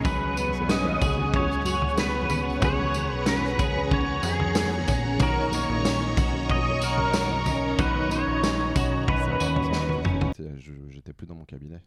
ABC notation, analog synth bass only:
X:1
M:4/4
L:1/16
Q:1/4=93
K:B
V:1 name="Analog synth bass" clef=bass
C,,3 B,,,3 C,,2 C,,8 | C,,3 B,,,3 C,,4 ^E,,4 A,,,2 | B,,,3 A,,,3 B,,,2 B,,,8 | B,,,3 A,,,3 B,,,4 D,,4 ^E,,,2 |]